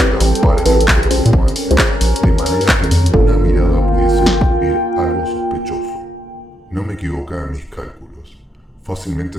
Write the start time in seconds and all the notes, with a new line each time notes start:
Already playing: G3 C4 G4 A4 G5
0.20 A1, open hi-hat
0.35 closed hi-hat
0.43 kick
0.58 closed hi-hat
0.66 A1 C4 E4 G4 B4, open hi-hat
0.81 closed hi-hat
0.88 A#1, kick, clap
1.03 closed hi-hat
1.11 C#4 F4 G#4 C5, open hi-hat
1.26 A#2, closed hi-hat
1.31 A#1 A#4, kick
1.48 closed hi-hat
1.56 open hi-hat
1.71 C#2 C#4 F4 G#4 C5, closed hi-hat
1.78 F4 G#4, kick, clap
2.01 A#1, open hi-hat
2.16 closed hi-hat
2.23 kick
2.38 closed hi-hat
2.46 open hi-hat
2.61 open hi-hat
2.69 kick, clap
2.83 C#4 F4 G#4 A#4, closed hi-hat
2.91 F2, open hi-hat
3.06 closed hi-hat
3.14 G1 A#3 D4 F4 A4, kick
3.23 A#3
3.30 G5
4.26 snare
4.41 kick